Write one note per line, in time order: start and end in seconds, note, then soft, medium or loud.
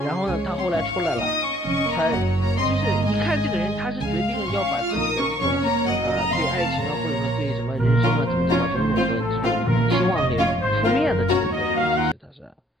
0.03 0.27 C6 soft
0.27 0.64 C#2 soft
0.27 0.64 C#3 soft
0.27 0.56 G#3 soft
0.27 0.70 C#5 soft
0.27 0.35 G#5 soft
0.58 0.64 C4 soft
0.58 0.65 C6 soft
0.73 1.10 G#1 soft
0.73 1.10 G#2 soft
0.73 0.82 C#4 soft
0.73 1.19 F5 soft
0.73 1.04 C#6 soft
1.04 1.10 F4 soft
1.04 1.20 F6 medium
1.19 1.56 A#1 medium
1.19 1.55 A#2 medium
1.19 1.42 D#4 medium
1.19 2.09 D#5 soft
1.19 1.42 D#6 medium
1.42 1.50 C#4 soft
1.42 1.64 C#6 medium
1.65 2.01 F1 medium
1.65 2.01 F2 medium
1.65 1.87 C#4 medium
1.65 1.87 C#6 medium
1.88 2.11 A#3 medium
1.88 2.11 A#5 medium
2.10 2.55 F#1 medium
2.10 2.55 F#2 medium
2.10 2.42 F#3 medium
2.10 2.57 C#5 medium
2.10 2.19 F#5 medium
2.42 2.57 A#3 medium
2.42 2.58 A#5 medium
2.57 3.05 G1 medium
2.57 3.05 G2 medium
2.57 2.81 C4 medium
2.57 3.04 D#5 medium
2.57 2.66 C6 medium
2.81 3.04 A#3 medium
2.81 3.05 A#5 medium
3.04 3.52 G#1 medium
3.04 3.52 G#2 soft
3.04 3.77 G#3 soft
3.04 3.76 D#5 soft
3.04 3.76 G#5 medium
3.53 3.80 G#1 soft
3.53 3.80 G#2 soft
4.00 4.39 C#2 medium
4.00 4.39 C#3 medium
4.00 4.30 G#3 soft
4.00 4.46 F5 soft
4.00 4.09 G#5 medium
4.32 4.48 C4 soft
4.32 4.49 C6 medium
4.48 4.86 G#1 soft
4.48 4.85 G#2 medium
4.48 4.79 C#4 soft
4.48 4.94 F5 medium
4.48 4.81 C#6 medium
4.80 4.95 F4 medium
4.80 4.95 F6 medium
4.95 5.32 A#1 medium
4.95 5.31 A#2 medium
4.95 5.03 D#4 medium
4.95 5.40 A#4 soft
4.95 5.18 D#6 medium
5.18 5.26 C#4 medium
5.18 5.40 C#6 medium
5.40 5.77 F1 medium
5.40 5.77 F2 medium
5.40 5.63 C#4 medium
5.40 5.85 C#5 medium
5.40 5.49 C#6 medium
5.64 5.87 A#3 medium
5.64 5.86 A#5 medium
5.86 6.30 F#1 medium
5.86 6.29 F#2 medium
5.86 6.17 F#3 medium
5.86 6.33 D#5 medium
5.86 5.95 F#5 medium
6.17 6.33 A#3 medium
6.17 6.32 A#5 medium
6.32 6.81 F1 medium
6.32 6.81 F2 medium
6.32 6.56 C4 medium
6.32 6.81 F5 medium
6.32 6.57 C6 medium
6.57 6.65 A3 medium
6.57 6.81 A5 medium
6.81 7.58 A#1 medium
6.81 7.58 A#2 soft
6.81 7.53 A#3 soft
6.81 7.53 C#5 soft
6.81 7.55 A#5 medium
7.79 8.19 A#1 medium
7.79 8.19 A#2 medium
7.79 8.47 A#2 medium
7.79 8.23 A#4 medium
8.03 8.14 C#4 medium
8.03 8.14 F4 medium
8.03 8.14 A#5 soft
8.27 8.67 F1 medium
8.27 8.66 F2 medium
8.27 8.51 C5 medium
8.50 8.62 C#4 medium
8.50 8.62 F4 medium
8.50 8.74 C#5 medium
8.50 8.61 A#5 medium
8.74 9.13 A1 medium
8.74 9.13 A2 medium
8.74 9.21 C5 medium
8.98 9.09 C4 soft
8.98 9.08 F4 medium
8.98 9.08 F5 soft
9.20 9.60 A1 medium
9.20 9.60 A2 medium
9.20 9.43 A4 medium
9.44 9.55 C4 medium
9.44 9.67 F4 medium
9.44 9.55 F4 medium
9.44 9.55 F5 medium
9.67 10.07 A#1 medium
9.67 10.34 A#2 medium
9.67 10.07 A#2 medium
9.67 9.91 A#4 medium
9.91 10.02 C#4 soft
9.91 10.02 F4 medium
9.91 10.14 C#5 medium
9.91 10.02 F5 medium
10.14 10.54 F1 medium
10.14 10.54 F2 medium
10.14 10.25 D#5 medium
10.38 10.49 C#4 medium
10.38 10.49 F4 medium
10.38 10.48 C#5 medium
10.38 10.49 F5 medium
10.61 11.00 G#1 medium
10.61 11.00 G#2 medium
10.61 10.84 C5 medium
10.84 10.95 C4 medium
10.84 10.95 F4 medium
10.84 11.29 A#4 medium
10.84 10.95 F5 medium
11.07 11.45 F#1 medium
11.07 11.45 F#2 medium
11.29 11.41 C#4 medium
11.29 11.40 F#4 medium
11.29 11.52 C#5 medium
11.29 11.41 A#5 medium
11.52 12.12 D#2 medium
11.52 12.12 A#3 medium
11.52 11.95 F#4 medium
11.52 11.74 D#5 medium
11.52 12.12 A#5 medium
11.75 11.97 F5 medium
11.97 12.12 F4 medium
11.97 12.12 F#5 medium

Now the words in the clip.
然后呢，他后来出来了，他就是一看这个人，他是决定要把自己的这种呃对爱情啊，或者说对什么人生啊，怎么怎么种种的这种希望给扑灭的这么一个人，其实他是，